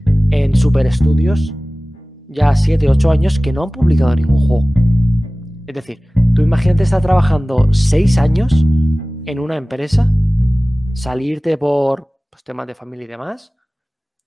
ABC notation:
X:1
M:4/4
L:1/16
Q:"Swing 16ths" 1/4=64
K:Abdor
V:1 name="Fingered electric bass" clef=bass
A,,,2 C,,2 E,,2 z4 A,,,2 D,,3 z | E,,2 D,,2 B,,,2 z4 B,,,2 A,,,2 =G,,, z | A,,,2 C,,2 E,,2 z4 A,,,2 C,,3 z |]